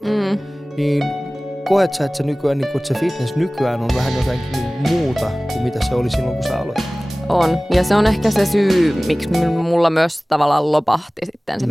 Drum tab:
CC |------|------|x-----|------|
HH |------|------|-xxxxx|xxxxxx|
SD |------|------|---o--|---o--|
BD |------|------|oo----|oo----|

CC |------|
HH |xxxxxx|
SD |---o--|
BD |oo----|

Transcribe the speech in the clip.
Mm. Niin koet sä, että se, nykyään, niin kun, että se fitness nykyään on vähän jotakin niin muuta kuin mitä se oli silloin, kun sä aloitit? On. Ja se on ehkä se syy, miksi mulla myös tavallaan lopahti sitten se Mm.